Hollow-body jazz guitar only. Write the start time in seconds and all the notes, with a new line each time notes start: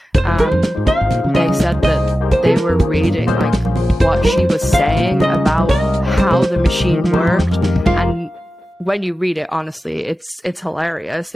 0.18 C5
0.40 C5
0.88 F5
1.36 D#5
1.85 D#5
2.33 C5
2.47 A#4
4.01 C5
4.26 C5
4.75 F5
5.24 D#5
5.71 D#5
6.20 C5
6.34 C5
7.87 F4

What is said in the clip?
um, they said that they were reading like what she was saying about how the machine worked. And when you read it honestly it's it's hilarious.